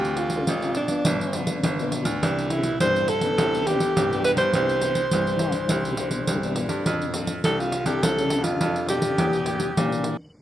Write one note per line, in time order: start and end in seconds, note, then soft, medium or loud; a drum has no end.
0.00 0.40 D2 loud
0.00 0.46 D3 medium
0.00 0.28 A3 medium
0.00 0.28 C4 soft
0.00 0.28 F4 medium
0.00 0.20 G4 loud
0.05 pandeiro soft
0.17 0.76 F4 medium
0.17 pandeiro medium
0.30 pandeiro medium
0.47 0.98 G#1 medium
0.47 0.76 A3 medium
0.47 0.76 C4 medium
0.47 0.76 F4 medium
0.47 pandeiro medium
0.62 pandeiro soft
0.75 1.60 D4 medium
0.75 pandeiro medium
0.88 1.30 F3 medium
0.88 1.30 B3 medium
0.88 1.30 D4 medium
0.88 pandeiro medium
1.05 1.56 G1 loud
1.05 1.62 G2 medium
1.05 pandeiro medium
1.21 pandeiro soft
1.33 1.74 F3 medium
1.33 1.74 B3 medium
1.33 1.74 D4 medium
1.33 pandeiro medium
1.47 pandeiro medium
1.63 2.02 G1 medium
1.63 2.20 D3 medium
1.63 pandeiro medium
1.79 2.19 F3 medium
1.79 2.19 B3 medium
1.79 2.20 D4 medium
1.79 pandeiro soft
1.92 pandeiro medium
2.05 2.19 D2 medium
2.05 pandeiro medium
2.23 2.72 C2 loud
2.23 2.78 C3 medium
2.23 2.61 E3 medium
2.23 2.61 B3 medium
2.23 2.52 D4 medium
2.23 2.61 D4 medium
2.23 pandeiro medium
2.39 pandeiro soft
2.50 2.80 E4 medium
2.50 pandeiro medium
2.63 pandeiro medium
2.80 3.30 C2 medium
2.80 3.36 G2 medium
2.80 3.08 E3 medium
2.80 3.09 B3 medium
2.80 3.09 D4 medium
2.80 3.11 C5 loud
2.80 pandeiro medium
2.96 pandeiro soft
3.08 3.69 A4 loud
3.08 pandeiro medium
3.21 3.62 E3 medium
3.21 3.62 B3 medium
3.21 3.63 D4 medium
3.21 pandeiro medium
3.38 3.88 C2 loud
3.38 3.94 C3 medium
3.38 pandeiro medium
3.55 pandeiro soft
3.67 4.07 E3 medium
3.67 4.07 B3 medium
3.67 4.07 D4 medium
3.67 4.24 G4 loud
3.67 pandeiro medium
3.80 pandeiro medium
3.96 4.34 C2 medium
3.96 4.52 G2 medium
3.96 pandeiro medium
4.13 4.51 E3 medium
4.13 4.51 B3 medium
4.13 4.52 D4 medium
4.13 pandeiro soft
4.24 4.31 B4 loud
4.24 pandeiro medium
4.37 4.51 G2 medium
4.37 6.53 C5 loud
4.37 pandeiro medium
4.53 5.04 C2 loud
4.53 5.10 C3 medium
4.53 4.79 E3 medium
4.53 4.79 B3 medium
4.53 4.80 D4 medium
4.53 pandeiro medium
4.69 pandeiro soft
4.81 5.00 E3 soft
4.81 5.00 B3 soft
4.81 5.01 D4 medium
4.81 pandeiro medium
4.95 pandeiro soft
5.11 5.62 C2 medium
5.11 5.68 G2 medium
5.11 5.40 E3 medium
5.11 5.40 B3 medium
5.11 5.40 D4 medium
5.11 pandeiro medium
5.27 pandeiro soft
5.39 pandeiro medium
5.52 5.94 E3 medium
5.52 5.94 D4 medium
5.52 pandeiro medium
5.69 6.20 C2 medium
5.69 6.25 C3 medium
5.69 pandeiro medium
5.85 pandeiro soft
5.97 6.38 E3 soft
5.97 6.38 D4 medium
5.97 pandeiro medium
6.11 pandeiro medium
6.27 6.65 C2 medium
6.27 6.84 G2 soft
6.27 pandeiro medium
6.43 6.68 E3 medium
6.43 6.68 B3 medium
6.43 6.68 D4 medium
6.43 pandeiro soft
6.56 pandeiro medium
6.69 6.83 G2 medium
6.69 7.10 C4 medium
6.69 7.10 D4 medium
6.69 7.10 A4 medium
6.69 pandeiro medium
6.86 7.36 F2 medium
6.86 7.42 F3 medium
6.86 pandeiro medium
7.02 pandeiro soft
7.14 7.32 C4 medium
7.14 7.33 D4 soft
7.14 7.33 A4 medium
7.14 pandeiro medium
7.27 pandeiro medium
7.44 7.82 C2 medium
7.44 8.01 C3 medium
7.44 7.73 C4 medium
7.44 7.73 D4 medium
7.44 7.61 A4 medium
7.44 7.73 A4 medium
7.44 pandeiro medium
7.60 7.88 F4 medium
7.60 pandeiro soft
7.72 pandeiro medium
7.86 7.99 C2 medium
7.86 8.11 C4 medium
7.86 8.12 D4 medium
7.86 8.05 G4 medium
7.86 8.12 A4 medium
7.86 pandeiro medium
8.03 8.40 C2 medium
8.03 8.58 F3 medium
8.03 8.45 A4 loud
8.03 pandeiro medium
8.18 8.58 C4 medium
8.18 8.58 D4 medium
8.18 8.58 A4 medium
8.18 pandeiro soft
8.30 pandeiro medium
8.44 8.57 F2 medium
8.44 8.89 F4 medium
8.44 pandeiro medium
8.61 9.19 F2 medium
8.61 9.17 C3 medium
8.61 8.86 C4 medium
8.61 8.86 D4 medium
8.61 8.86 A4 medium
8.61 pandeiro medium
8.76 pandeiro soft
8.88 9.16 C4 medium
8.88 9.17 D4 medium
8.88 10.02 G4 medium
8.88 9.17 A4 medium
8.88 pandeiro medium
9.02 pandeiro medium
9.18 9.69 E2 medium
9.18 9.75 E3 medium
9.18 9.36 A#3 medium
9.18 9.37 D4 medium
9.18 9.37 G4 medium
9.18 pandeiro medium
9.33 pandeiro soft
9.46 9.65 A#3 medium
9.46 9.65 D4 medium
9.46 9.65 G4 medium
9.46 pandeiro medium
9.60 pandeiro medium
9.77 10.15 A#2 medium
9.77 10.17 E3 medium
9.77 10.04 A#3 medium
9.77 10.05 D4 medium
9.77 10.05 G4 medium
9.77 pandeiro medium
9.92 pandeiro soft
10.04 pandeiro medium